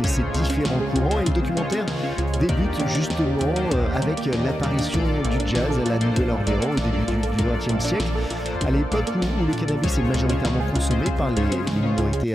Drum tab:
HH |x-xxx-xxx-xxx-xx|x-xxx-xxx-xxx-xx|x-xxx-xxx-xxx-xx|x-xxx-xxx-xxx-xx|
SD |----o-------o---|----o-------o---|----o-------o---|----o-------o---|
BD |o-------o-------|o-------o-------|o-------o-------|o-------o-------|

HH |x-xxx-xxx-xxx-xx|
SD |----o-------o---|
BD |o-------o-------|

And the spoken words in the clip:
et ses différents courants. Et le documentaire débute justement euh, avec l'apparition du jazz à la Nouvelle-Orléans au début du XXe siècle, à l'époque où, où le cannabis est majoritairement consommé par les, les minorités